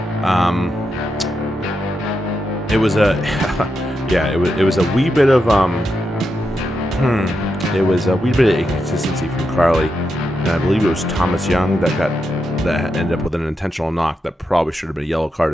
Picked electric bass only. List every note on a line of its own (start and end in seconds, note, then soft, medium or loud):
0.00 0.90 A1 medium
0.94 1.61 D1 medium
1.64 1.97 G1 loud
1.99 2.66 G#1 medium
2.69 3.37 D1 loud
3.40 4.07 C2 medium
4.10 4.43 F1 loud
4.46 4.79 D1 loud
4.81 5.14 C2 medium
5.17 5.50 F1 medium
5.51 6.54 A1 medium
6.57 7.25 D1 medium
7.30 7.62 G1 loud
7.65 8.32 G#1 medium
8.34 9.01 D1 loud
9.07 9.73 C2 loud
9.75 10.09 F1 loud
10.13 10.45 D1 loud
10.47 10.80 C2 medium
10.83 11.16 F1 medium
11.17 11.84 G1 medium
11.88 13.25 D1 medium